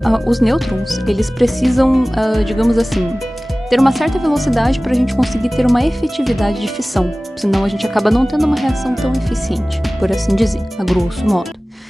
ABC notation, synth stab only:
X:1
M:4/4
L:1/16
Q:"Swing 16ths" 1/4=104
K:Clyd
V:1 name="Synth stab"
z16 | [A,DE]12 [A,DE]4 | [A,DE]12 [A,DE]4 | [F,CE]12 [F,E]4 |
[F,E]12 z [F,CF]3 |]